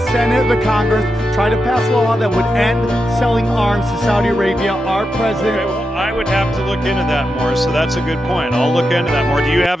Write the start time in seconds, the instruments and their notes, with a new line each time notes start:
Already playing: accordion D6
0.06 fingered electric bass A1, clean electric guitar A2 D3 D4 F#4 A4, twelve-string acoustic guitar A3, accordion A4 A5
0.34 clean electric guitar D3 D4 F#4 A4, twelve-string acoustic guitar A3
0.49 clean electric guitar D4 F#4 A4
0.63 fingered electric bass A1, clean electric guitar A2 D3 D4 F#4 A4, twelve-string acoustic guitar A3, pedal steel guitar F4
0.91 clean electric guitar D3 D4 F#4 A4, twelve-string acoustic guitar A3
1.04 clean electric guitar D4 F#4 A4
1.19 twelve-string acoustic guitar A3 D4 F#4 A4
1.46 clean electric guitar D3 D4 F#4 A4
1.61 clean electric guitar D4 F#4 A4
1.75 clean electric guitar A2 D3 D4 F#4 A4, fingered electric bass A2, twelve-string acoustic guitar A3
1.89 clean electric guitar D4 F#4 A4
2.03 clean electric guitar D3 D4 F#4 A4, twelve-string acoustic guitar A3
2.18 clean electric guitar D4 F#4 A4
2.31 fingered electric bass A#1, clean electric guitar A#2 F3 A#3 D4 F4 A#4, accordion A#4 F5
2.59 clean electric guitar A#3 D4 F4 A#4
2.73 clean electric guitar A#3 D4 F4 A#4
2.87 fingered electric bass A#1, clean electric guitar A#2 F3 A#3 D4 F4 A#4
3.16 clean electric guitar A#3 D4 F4 A#4
3.32 clean electric guitar A#3 D4 F4 A#4
3.44 twelve-string acoustic guitar A#3 D4 F4 A#4
3.72 clean electric guitar A#3 D4 F4 A#4
3.87 clean electric guitar A#3 D4 F4 A#4
4.00 fingered electric bass A#1, clean electric guitar A#2 F3 A#3 D4 F4 A#4
4.15 clean electric guitar A#3 D4 F4 A#4
4.29 fingered electric bass C2, clean electric guitar A#3 D4 F4 A#4
4.44 clean electric guitar A#3 D4 F4 A#4
4.57 fingered electric bass C2, twelve-string acoustic guitar C3 E3 G3 D4 C5, clean electric guitar C4 E4 G4 D5, accordion C5 E5
4.85 clean electric guitar C4 E4 G4 D5, twelve-string acoustic guitar D4 C5
4.89 twelve-string acoustic guitar G3
5.00 clean electric guitar E4 G4 D5
5.12 fingered electric bass C2, twelve-string acoustic guitar C3 E3 G3 D4 C5, clean electric guitar C4 E4 G4 D5
5.40 twelve-string acoustic guitar G3 D4 C5, clean electric guitar C4 E4 G4 D5
5.56 clean electric guitar E4 G4 D5
5.67 twelve-string acoustic guitar G3 D4 E4 C5
5.98 clean electric guitar C4 E4 G4 D5
6.11 clean electric guitar E4 G4 D5
6.25 fingered electric bass A#1, twelve-string acoustic guitar C3 E3 G3 D4 C5, clean electric guitar C4 E4 G4 D5
6.40 clean electric guitar E4 G4 D5
6.54 fingered electric bass B1, clean electric guitar B3 D4 G4 B4, accordion B4 G5
6.68 clean electric guitar D4 G4 B4
6.82 clean electric guitar B3 D4 G4 B4
7.10 clean electric guitar B3 D4 G4 B4
7.24 clean electric guitar D4 G4 B4
7.37 fingered electric bass B1, clean electric guitar B3 D4 G4 B4
7.67 clean electric guitar B3 D4 G4 B4
7.82 clean electric guitar D4 G4 B4
7.95 twelve-string acoustic guitar B3 D4 G4 B4
8.23 clean electric guitar B3 D4 G4 B4
8.38 clean electric guitar D4 G4 B4
8.50 fingered electric bass B2, clean electric guitar B3 D4 G4 B4
8.66 clean electric guitar D4 G4 B4
8.79 clean electric guitar B3 D4 G4 B4
8.93 clean electric guitar D4 G4 B4
9.06 fingered electric bass A1, clean electric guitar A2 D3 D4 F#4 A4, twelve-string acoustic guitar A3, accordion A4 F#5 D6
9.35 clean electric guitar D3 D4 F#4 A4
9.40 twelve-string acoustic guitar A3
9.48 clean electric guitar D4 F#4 A4
9.62 clean electric guitar A2